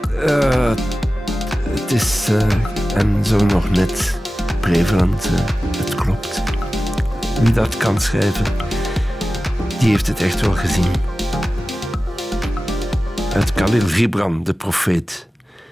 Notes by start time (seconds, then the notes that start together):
Already playing: G#3 F4 G4 C5 G5
0.03 F1 F4 F5, kick, closed hi-hat, high woodblock
0.17 F4
0.28 F4, open hi-hat
0.42 F1 F5, closed hi-hat
0.53 F3 G#3 D4 F4 G4, kick, clap, closed hi-hat
0.67 F5, high woodblock
0.78 F1 F3 G#3 D4 F4 G4, open hi-hat
0.91 F4, closed hi-hat
1.02 G4, kick, closed hi-hat
1.16 C5
1.27 F1 F3 G#3 D4 F4 G#4, open hi-hat
1.41 F5, closed hi-hat
1.52 F4, kick, clap, closed hi-hat
1.65 C2 F3 G#3 D4 F4 G4
1.77 C4, open hi-hat
1.91 F4, closed hi-hat
2.02 F1 F4, kick, closed hi-hat, high woodblock
2.15 F4
2.27 F4, open hi-hat
2.40 F1 F5, closed hi-hat
2.51 F3 G#3 D4 F4 G4, kick, clap, closed hi-hat
2.65 F5, high woodblock
2.76 F1 F3 G#3 D4 F4 G4, open hi-hat
2.90 F4, closed hi-hat
3.01 G4, kick, clap, closed hi-hat
3.15 C5
3.26 F1 F4, open hi-hat
3.39 F3 G#3 D4 G4 F5, closed hi-hat
3.50 F4, kick, clap, closed hi-hat
3.64 F1 F4
3.75 C4, open hi-hat
3.89 F4, closed hi-hat
4.00 F1 F4 A#4 D5, kick, closed hi-hat, ride, high woodblock
4.14 F4
4.25 F4, open hi-hat, ride
4.39 F1 F5 G5, closed hi-hat
4.49 F3 G#3 D4 F4 G4, kick, clap, closed hi-hat, ride
4.62 F5, high conga, high woodblock
4.74 F1 F3 G#3 D4 F4 G4, open hi-hat, ride
4.88 F4, closed hi-hat
4.99 G4, kick, closed hi-hat, ride
5.13 C5
5.24 F1 F3 G#3 D4 F4 G#4, open hi-hat, ride
5.37 F5, closed hi-hat, high conga
5.49 F4, kick, clap, closed hi-hat, ride
5.62 C2 F3 G#3 D4 F4 G4, low conga
5.74 C4, open hi-hat, ride
5.87 F4, closed hi-hat, high conga
5.98 F1 F4, kick, closed hi-hat, ride, high woodblock
6.12 F4
6.23 F4, open hi-hat, ride
6.37 F1 F5, closed hi-hat
6.48 F3 G#3 D4 F4 G4, kick, clap, closed hi-hat, ride
6.62 F5, high conga, high woodblock
6.73 F1 F3 G#3 D4 F4 G4, open hi-hat, ride
6.87 F4, closed hi-hat
6.98 G4, kick, closed hi-hat, ride
7.11 C5
7.23 F1 F4, open hi-hat, ride
7.36 F3 G#3 D4 G4 F5, closed hi-hat, high conga
7.47 F4, kick, clap, closed hi-hat, ride
7.61 C2 F4, low conga
7.72 C4, open hi-hat, ride
7.86 F4, closed hi-hat, high conga
7.97 F1 F4 G5, kick, closed hi-hat, ride, high woodblock
8.11 F4
8.22 F4, open hi-hat, ride
8.35 F1 F5, closed hi-hat
8.46 F3 G#3 D4 F4 G4, kick, clap, closed hi-hat, ride
8.60 F5, high conga, high woodblock
8.71 F1 F3 G#3 D4 F4 G4, open hi-hat, ride
8.85 F4, closed hi-hat
8.96 G4, kick, closed hi-hat, ride
9.10 C5
9.21 F1 F3 G#3 D4 F4 G#4, open hi-hat, ride
9.34 F5, closed hi-hat, high conga
9.45 F4, kick, clap, closed hi-hat, ride
9.59 C2 F3 G#3 D4 F4 G4, low conga
9.70 C4, open hi-hat, ride
9.84 F4, closed hi-hat, high conga
9.95 F1 F4, kick, closed hi-hat, ride, high woodblock
10.09 F4
10.20 F4, open hi-hat, ride
10.34 F1 F5, closed hi-hat
10.44 F3 G#3 D4 F4 G4, kick, clap, closed hi-hat
10.58 F5, high conga, high woodblock
10.69 F1 F3 G#3 D4 F4 G4, open hi-hat, ride
10.83 F4, closed hi-hat
10.94 G4, kick, closed hi-hat, ride
11.08 C5
11.19 F1 F4, open hi-hat, ride
11.33 F3 G#3 D4 G#4 F5, closed hi-hat, high conga
11.43 F4, kick, clap, closed hi-hat, ride
11.57 F2 F4, low conga
11.69 C4, open hi-hat, ride
11.82 F4, closed hi-hat, high conga
11.93 F1 F4 D5, kick, closed hi-hat, ride, high woodblock
12.07 F4
12.18 F4, open hi-hat, ride
12.32 F1 F5 G5, closed hi-hat
12.43 F3 G#3 D4 F4 G4, kick, clap, closed hi-hat, ride
12.57 F5, high conga, high woodblock
12.68 F1 F3 G#3 D4 F4 G4, open hi-hat, ride
12.81 F4, closed hi-hat
12.93 G4, kick, closed hi-hat, ride
13.06 C5
13.17 F1 F3 G#3 D4 F4 G#4, open hi-hat, ride
13.31 F5, closed hi-hat, high conga
13.42 F4, kick, clap, closed hi-hat, ride
13.55 C2 F3 G#3 D4 F4 G4, low conga
13.67 C4, open hi-hat, ride
13.81 F4, closed hi-hat, high conga